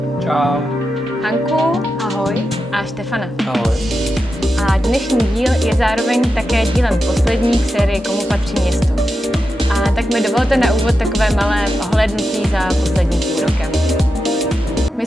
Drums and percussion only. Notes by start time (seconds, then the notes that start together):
0.03 closed hi-hat, shaker
0.18 low conga, shaker
0.30 closed hi-hat
0.44 low conga, shaker
0.55 closed hi-hat, shaker
0.70 shaker
0.81 closed hi-hat
0.96 shaker
1.06 closed hi-hat, shaker
1.22 shaker
1.32 closed hi-hat
1.48 shaker
1.58 closed hi-hat, shaker
1.73 high conga, shaker
1.84 closed hi-hat
2.00 shaker
2.10 closed hi-hat, shaker
2.26 low conga, shaker
2.36 closed hi-hat, high conga
2.51 snare, low conga, shaker
3.39 snare
3.55 snare
3.65 kick, closed hi-hat, crash, shaker
3.80 closed hi-hat, high conga, shaker
3.91 open hi-hat
4.06 closed hi-hat, shaker
4.16 kick, snare, closed hi-hat, shaker
4.32 low conga, shaker
4.42 closed hi-hat, open hi-hat
4.57 closed hi-hat, low conga, shaker
4.68 kick, closed hi-hat, shaker
4.84 open hi-hat, shaker
4.94 closed hi-hat, open hi-hat
5.10 closed hi-hat, shaker
5.20 kick, snare, closed hi-hat, shaker
5.36 shaker
5.46 closed hi-hat, open hi-hat
5.62 closed hi-hat, shaker
5.72 kick, closed hi-hat, shaker
5.88 high conga, shaker
5.98 closed hi-hat, open hi-hat
6.13 closed hi-hat, shaker
6.23 kick, snare, closed hi-hat, shaker
6.39 low conga, shaker
6.49 closed hi-hat, open hi-hat, high conga
6.65 snare, closed hi-hat, low conga, shaker
6.75 kick, closed hi-hat, shaker
6.91 shaker
7.01 closed hi-hat, open hi-hat
7.17 kick, closed hi-hat, shaker
7.27 kick, snare, closed hi-hat, shaker
7.43 snare, shaker
7.53 snare, closed hi-hat, open hi-hat
7.69 closed hi-hat, shaker
7.79 kick, closed hi-hat, shaker
7.94 closed hi-hat, high conga, shaker
8.04 open hi-hat
8.20 closed hi-hat, shaker
8.30 kick, snare, closed hi-hat, shaker
8.46 low conga, shaker
8.56 closed hi-hat, open hi-hat
8.72 closed hi-hat, low conga, shaker
8.82 kick, closed hi-hat, shaker
8.98 open hi-hat, shaker
9.08 closed hi-hat, open hi-hat
9.24 closed hi-hat, shaker
9.34 kick, snare, closed hi-hat, shaker
9.50 shaker
9.60 snare, closed hi-hat, open hi-hat
9.75 closed hi-hat, shaker
9.86 kick, closed hi-hat, shaker
10.01 high conga, shaker
10.11 closed hi-hat, open hi-hat
10.27 closed hi-hat, shaker
10.37 kick, snare, closed hi-hat, shaker
10.53 low conga, shaker
10.63 closed hi-hat, open hi-hat, high conga
10.79 snare, closed hi-hat, low conga, shaker
10.89 kick, closed hi-hat, shaker
11.04 high conga, shaker
11.15 closed hi-hat, open hi-hat
11.31 kick, closed hi-hat, shaker
11.41 kick, snare, closed hi-hat, shaker
11.57 snare, shaker
11.66 snare, closed hi-hat, open hi-hat
11.82 closed hi-hat, shaker
11.93 kick, closed hi-hat, shaker
12.08 closed hi-hat, high conga, shaker
12.18 open hi-hat
12.34 closed hi-hat, shaker
12.44 kick, snare, closed hi-hat, shaker
12.59 low conga, shaker
12.70 closed hi-hat, open hi-hat
12.86 closed hi-hat, low conga, shaker
12.95 kick, closed hi-hat, shaker
13.12 open hi-hat, shaker
13.21 closed hi-hat, open hi-hat
13.37 closed hi-hat, shaker
13.48 kick, snare, closed hi-hat, shaker
13.64 shaker
13.74 closed hi-hat, open hi-hat
13.89 closed hi-hat, shaker
13.99 kick, closed hi-hat, shaker
14.14 high conga, shaker
14.25 closed hi-hat, open hi-hat
14.41 closed hi-hat, shaker
14.51 kick, snare, closed hi-hat, shaker
14.67 low conga, shaker
14.77 closed hi-hat, open hi-hat, high conga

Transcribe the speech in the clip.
Čau. Hanku. Ahoj. A Štefana. Ahoj. A dnešní díl je zároveň také dílem poslední k sérii Komu patří město. A tak mi dovolte na úvod takové malé ohlednutí za posledním půl rokem. My